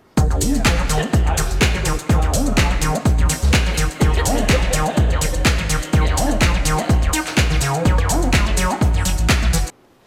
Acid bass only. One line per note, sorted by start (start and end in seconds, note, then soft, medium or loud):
0.17 0.28 D#3 medium
0.30 0.43 D#2 medium
0.41 0.56 D#4 loud
0.54 0.60 F#3 medium
0.65 0.76 F3 medium
0.78 0.82 F#3 medium
0.90 1.04 D#3 medium
1.03 1.06 D#4 loud
1.27 1.36 D#2 medium
1.38 1.42 D#3 medium
1.75 1.78 F#3 medium
1.86 1.93 D#3 medium
2.10 2.20 D#3 medium
2.23 2.35 D#2 medium
2.34 2.48 D#4 loud
2.47 2.53 F#3 medium
2.58 2.68 F3 medium
2.71 2.74 F#3 medium
2.82 2.96 D#3 medium
2.95 2.98 D#4 loud
3.19 3.28 D#2 medium
3.29 3.34 D#3 medium
3.66 3.70 F#3 medium
3.77 3.85 D#3 medium
4.01 4.12 D#3 medium
4.14 4.27 D#2 medium
4.25 4.40 D#4 loud
4.38 4.44 F#3 medium
4.49 4.60 F3 medium
4.62 4.66 F#3 medium
4.73 4.88 D#3 medium
4.86 4.90 D#4 loud
5.10 5.19 D#2 medium
5.21 5.26 D#3 medium
5.58 5.62 F#3 medium
5.69 5.77 D#3 medium
5.93 6.04 D#3 medium
6.06 6.19 D#2 medium
6.17 6.32 D#4 loud
6.30 6.36 F#3 medium
6.41 6.52 F3 medium
6.54 6.58 F#3 medium
6.65 6.80 D#3 medium
6.78 6.82 D#4 loud
7.02 7.11 D#2 medium
7.13 7.20 D#4 medium
7.50 7.56 D#3 loud
7.61 7.76 C#3 medium
7.74 7.83 F3 medium
7.85 7.96 F#3 medium
7.98 8.11 F#2 medium
8.09 8.24 F#4 loud
8.22 8.28 A3 medium
8.33 8.44 G#3 medium
8.46 8.50 A3 medium
8.57 8.72 F#3 medium
8.70 8.74 F#4 loud
8.94 9.03 F#2 medium
9.05 9.10 F#3 medium
9.42 9.46 A3 medium
9.53 9.58 E3 medium